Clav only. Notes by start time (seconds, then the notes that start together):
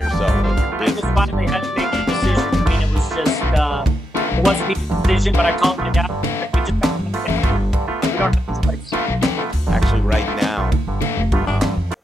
0.13 G2 D3
0.27 A3 B3 F4
0.57 G2 D3
0.72 A3 B3 F4
1.03 A3 B3 F4
1.33 G2 D3
1.77 A3 B3 F4
2.07 G2 D3
2.36 A3 B3 F4
2.51 B3 F4
2.66 A3 B3 F4
2.95 G2 D3
3.11 A3 B3 F4
3.41 A3 B3 F4
3.70 G2 D3
4.14 A3 B3 F4
4.60 A3 B3 F4
4.90 G2 D3
5.04 A3 B3 F4
5.34 G2 D3
5.49 A3 B3 F4
5.78 A3 B3 F4
6.09 G2 D3
6.53 A3 B3 F4
6.83 G2 D3
7.14 A3 B3 F4
7.28 B3 F4
7.43 A3 B3 F4
7.73 G2 D3
7.88 A3 B3 F4
8.17 A3 B3 F4
8.48 G2 D3
8.92 A3 B3 F4
9.38 A3 B3 F4
9.67 G2 D3
9.82 A3 B3 F4
10.12 G2 D3
10.28 A3 B3 F4
10.58 A3 B3 F4
10.88 G2 D3
11.32 A3 B3 F4
11.63 G2 D3
11.91 A3